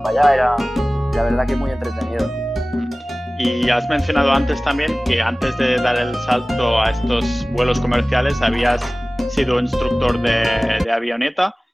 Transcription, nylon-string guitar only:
0, 0, Header, 1, 2, 480
1, 0, Start_track
1, 0, Tempo, 358637
1, 302, Time_signature, 4, 2, 24, 8
1, 14530, End_track
2, 0, Start_track
2, 0, Title_t, "Nylon-string guitar"
2, 0, Program_c, 0, 24
2, 0, Note_on_c, 0, 73, 91
2, 251, Note_off_c, 0, 73, 0
2, 313, Note_on_c, 0, 68, 84
2, 754, Note_off_c, 0, 68, 0
2, 804, Note_on_c, 0, 70, 89
2, 1040, Note_off_c, 0, 70, 0
2, 1048, Note_on_c, 0, 68, 71
2, 1941, Note_off_c, 0, 68, 0
2, 6061, Note_on_c, 0, 70, 74
2, 6507, Note_off_c, 0, 70, 0
2, 6542, Note_on_c, 0, 72, 85
2, 6765, Note_off_c, 0, 72, 0
2, 6779, Note_on_c, 0, 73, 87
2, 7226, Note_off_c, 0, 73, 0
2, 7249, Note_on_c, 0, 75, 93
2, 7701, Note_off_c, 0, 75, 0
2, 7731, Note_on_c, 0, 77, 96
2, 8182, Note_off_c, 0, 77, 0
2, 8213, Note_on_c, 0, 75, 98
2, 8687, Note_off_c, 0, 75, 0
2, 8692, Note_on_c, 0, 77, 84
2, 9603, Note_off_c, 0, 77, 0
2, 13020, Note_on_c, 0, 72, 89
2, 13736, Note_off_c, 0, 72, 0
2, 13741, Note_on_c, 0, 73, 108
2, 13973, Note_off_c, 0, 73, 0
2, 13978, Note_on_c, 0, 70, 95
2, 14426, Note_off_c, 0, 70, 0
2, 14452, Note_on_c, 0, 72, 103
2, 14530, Note_off_c, 0, 72, 0
2, 14530, End_track
0, 0, End_of_file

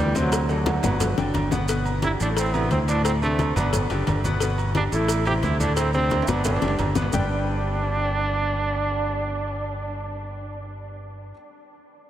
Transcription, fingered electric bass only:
0, 0, Header, 1, 2, 480
1, 0, Start_track
1, 0, Key_signature, 1, "major"
1, 0, Tempo, 340329
1, 458, Time_signature, 4, 2, 24, 8
1, 17053, End_track
2, 0, Start_track
2, 0, Title_t, "Fingered electric bass"
2, 0, Program_c, 0, 33
2, 0, Note_on_c, 0, 38, 96
2, 1100, Note_off_c, 0, 38, 0
2, 1180, Note_on_c, 0, 31, 95
2, 1626, Note_off_c, 0, 31, 0
2, 1660, Note_on_c, 0, 30, 78
2, 1883, Note_off_c, 0, 30, 0
2, 1905, Note_on_c, 0, 31, 90
2, 3022, Note_off_c, 0, 31, 0
2, 3110, Note_on_c, 0, 33, 103
2, 3775, Note_off_c, 0, 33, 0
2, 3825, Note_on_c, 0, 38, 95
2, 4943, Note_off_c, 0, 38, 0
2, 5022, Note_on_c, 0, 31, 102
2, 5468, Note_off_c, 0, 31, 0
2, 5499, Note_on_c, 0, 30, 83
2, 5723, Note_off_c, 0, 30, 0
2, 5746, Note_on_c, 0, 31, 89
2, 6863, Note_off_c, 0, 31, 0
2, 6941, Note_on_c, 0, 33, 94
2, 7610, Note_off_c, 0, 33, 0
2, 7660, Note_on_c, 0, 38, 100
2, 8779, Note_off_c, 0, 38, 0
2, 8857, Note_on_c, 0, 31, 97
2, 9304, Note_off_c, 0, 31, 0
2, 9335, Note_on_c, 0, 30, 83
2, 9560, Note_off_c, 0, 30, 0
2, 9576, Note_on_c, 0, 31, 90
2, 10001, Note_off_c, 0, 31, 0
2, 10056, Note_on_c, 0, 31, 89
2, 15954, Note_off_c, 0, 31, 0
2, 17053, End_track
0, 0, End_of_file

